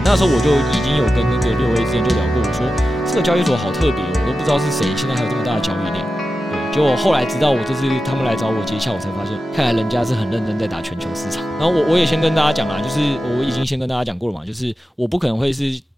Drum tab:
CC |x-------|--------|--------|--------|
HH |xxxxxxxx|xxxxxxxx|--------|--------|
SD |--o---o-|--o---o-|--------|--------|
BD |o--oo---|o--oo---|--------|--------|

CC |--------|
HH |--------|
SD |--------|
BD |--------|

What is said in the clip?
那时候我就已经有跟那个六 A 之前就聊过，我说 这个交易所好特别哦，我都不知道是谁，现在还有这么大的交易量。对，就后来直到我这次他们来找我接洽，我才发现，看来人家是很认真在打全球市场。然后我我也先跟大家讲啦，就是我已经先跟大家讲过了嘛，就是我不可能会是